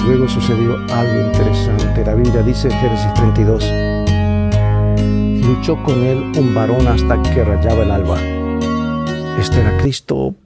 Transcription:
Already playing: G1 G2 G3 A#3 D#4
0.43 A#3
0.88 D#4
1.33 G1 G3
1.79 G#1 G#2
2.25 C#4
2.70 G#3
3.16 G#1 G#2
3.61 D#4
4.07 F#1 G#3
4.52 G#1 G#2
4.97 C4
5.43 F#3
5.88 C4
6.34 F#4
6.79 C#2 F#3
7.24 D#2 D#3
7.70 C#4
8.15 A#3
8.61 C#4
9.07 F#4
9.51 F1 A#3

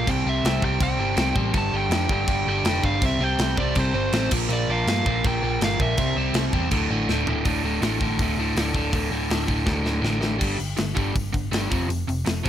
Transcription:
0.07 C2 C3 G3 C4 G5, kick, crash
0.26 C2 C3 G3 C4 E5
0.43 C2 C3 G3 C4, snare, crash
0.62 C2 C3 G3 C4 G5, kick
0.80 C2 C3 G3 C4 G5, kick, crash
0.99 G1 C3 G3 C4
1.17 C2 C3 G3 C4, snare, crash
1.35 A1 C3 G3 C4, kick
1.54 G1 G2 D3 G3, kick, crash
1.58 A5
1.72 G1 G2 D3 G3 G5
1.90 F2 G2 D3 G3, snare, crash
2.09 G1 G2 D3 G3 G5, kick
2.27 G1 G2 D3 G3, kick, crash
2.47 G1 G2 D3 G3 G5
2.64 F1 G2 D3 G3, snare, crash
2.84 G1 G2 D3 G3 F5, kick
3.02 C2 C3 G3 C4 E5, kick, crash
3.19 C2 C3 G3 C4
3.23 G5
3.39 C2 C3 G3 C4, snare, crash
3.57 C2 C3 G3 C4 D5, kick
3.75 C2 C3 G3 C4, kick, crash
3.80 C5
3.94 G1 C3 G3 C4
4.12 A1 C3 G3 C4, snare, crash
4.31 A#1 A#2 F3 A#3, kick, crash
4.49 A#1 A#2 F3 A#3, crash
4.53 D5
4.68 A#1 A#2 F3 A#3 F5
4.87 G2 A#2 A#3, snare, crash
5.06 A#1 A#2 F3 A#3, kick
5.24 A#1 A#2 F3 A#3 G5, kick, crash
5.42 A#1 A#2 F3 A#3
5.60 G1 A#2 F3 A#3, snare, crash
5.64 F5
5.80 A#1 A#2 F3 A#3 E5, kick
5.97 C2 C3 G3 C4, kick, crash
6.16 C2 C3 G3 C4
6.33 C2 C3 G3 C4, snare, crash
6.53 E2 C3 G3 C4, kick
6.71 D1 D2 A2 D3, kick, crash
6.90 A1 D2 A2 D3
7.08 D1 D2 A2 D3, snare
7.26 D1 D2 A2 D3, floor tom
7.45 D1 D2 A2 D3, kick, open hi-hat
7.63 D1 D2 A2 D3
7.81 A1 D2 A2 D3, snare, open hi-hat
8.01 D2 A2 D3, kick
8.19 D1 D2 A2 D3, kick, open hi-hat
8.37 D1 D2 A2 D3
8.55 D1 D2 A2 D3, snare, open hi-hat
8.74 D1 D2 A2 D3, kick
8.92 D1 D2 A2 D3, kick, open hi-hat
9.11 D1 D2 A2 D3
9.30 D1 D2 A2 D3, snare, open hi-hat
9.47 D1 D2 A2 D3, kick
9.66 D1 D2 A2 D3, kick, snare
9.83 D1 D2 A2 D3, snare
10.01 A1 D2 A2 D3, snare
10.20 D2 A2 D3, snare
10.39 G1 G2 D3 G3, kick, crash
10.57 G1 G2 D3, open hi-hat
10.77 G1 G2 D3, snare, open hi-hat
10.95 G1 G2 D3 G3, kick, open hi-hat
11.14 G1 G2 D3, kick, open hi-hat
11.33 G1 G2 D3, kick, open hi-hat
11.51 G1 G2 D3 G3, snare, open hi-hat
11.71 F1 F2 C3 F3, kick, open hi-hat
11.88 F1 F2 C3, open hi-hat
12.08 F1 F2 C3, open hi-hat
12.26 F1 F2 C3, snare, open hi-hat
12.44 F1 F2 C3 F3, kick, open hi-hat

